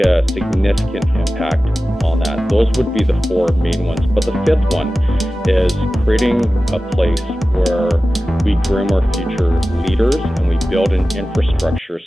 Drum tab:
HH |-x-x-x-x|-x-x-x-x|-x-x-x-x|-x-x-x-x|
BD |o-o-o-o-|o-o-o-o-|o-o-o-o-|o-o-o-o-|

HH |-x-x-x-x|-x-x-x-x|
BD |o-o-o-o-|o-o-o-o-|